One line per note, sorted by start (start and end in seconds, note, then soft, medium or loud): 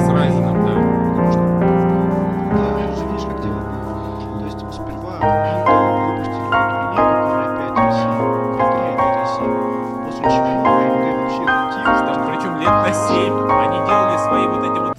0.00 2.48 A#1 soft
0.00 0.56 F3 medium
0.34 1.03 D4 soft
0.55 0.77 G#3 medium
0.76 1.46 F2 soft
0.76 1.20 A#3 medium
1.18 1.63 F3 medium
1.18 1.90 D4 soft
1.61 2.34 F2 soft
1.61 2.51 G3 medium
2.08 2.52 D4 soft
2.51 5.19 C#2 soft
2.51 3.86 G#3 medium
2.97 3.69 E4 soft
3.43 4.14 G#2 soft
3.86 4.59 E4 soft
4.32 5.06 G#2 soft
4.78 5.23 E4 soft
5.21 5.65 G#2 soft
5.21 5.64 A#4 soft
5.21 5.64 D#5 soft
5.21 5.64 G5 medium
5.21 5.66 A#5 medium
5.66 6.92 C4 soft
5.66 6.92 D#4 soft
5.66 6.92 F4 soft
5.66 6.92 A#4 soft
5.66 6.50 C5 medium
5.66 6.50 F5 medium
5.66 6.50 G#5 soft
5.66 6.53 C6 medium
6.52 6.92 F5 soft
6.52 6.93 A#5 soft
6.52 6.93 C#6 soft
6.52 6.95 F6 medium
6.97 7.74 C4 soft
6.97 7.74 D#4 soft
6.97 7.75 F4 soft
6.97 7.75 A#4 soft
6.97 7.74 D#5 soft
6.97 7.74 G#5 soft
6.97 7.75 C6 soft
6.97 7.78 D#6 medium
7.76 8.17 A#2 soft
7.76 8.56 C#5 medium
7.76 8.56 G5 soft
7.76 8.56 A#5 soft
7.76 8.60 C#6 medium
8.19 9.38 A#3 soft
8.19 9.39 C4 soft
8.19 9.39 F4 soft
8.19 9.39 G#4 soft
8.59 8.98 C5 soft
8.59 8.99 F5 soft
8.59 8.98 G#5 soft
8.59 9.01 C6 medium
8.98 10.20 C#5 soft
8.98 10.21 G5 soft
8.98 10.20 A#5 soft
8.98 10.24 C#6 medium
9.40 10.20 A#3 soft
9.40 10.20 C4 soft
9.40 10.21 F4 soft
9.40 10.21 G#4 soft
10.24 10.65 C3 soft
10.24 10.63 A#4 soft
10.24 10.63 D#5 soft
10.24 10.64 G5 soft
10.24 10.66 A#5 medium
10.65 11.84 A#3 soft
10.65 11.84 C4 soft
10.65 11.84 D#4 soft
10.65 11.85 G4 soft
10.65 11.44 C5 soft
10.65 11.44 F5 soft
10.65 11.44 G#5 soft
10.65 11.47 C6 medium
11.47 11.85 G5 soft
11.47 11.85 C6 soft
11.47 11.86 D#6 soft
11.47 11.88 G6 medium
11.85 12.62 A#3 soft
11.85 12.62 C4 soft
11.85 12.63 D#4 soft
11.85 12.63 G4 soft
11.85 12.63 F5 soft
11.85 12.63 A#5 soft
11.85 12.63 C#6 soft
11.85 12.66 F6 medium
12.65 13.07 G#2 soft
12.65 13.45 D#5 medium
12.65 13.46 G#5 medium
12.65 13.45 C6 soft
12.65 13.49 D#6 medium
13.09 14.27 A#3 soft
13.09 14.27 C4 soft
13.09 14.27 D#4 soft
13.09 14.28 G#4 soft
13.49 13.88 C#5 soft
13.49 13.88 G5 soft
13.49 13.88 A#5 soft
13.49 13.90 C#6 medium
13.89 14.93 D#5 medium
13.89 14.93 G#5 soft
13.89 14.93 C6 soft
13.89 14.93 D#6 medium
14.31 14.93 A#3 soft
14.31 14.93 C4 soft
14.31 14.93 D#4 soft
14.31 14.93 G#4 soft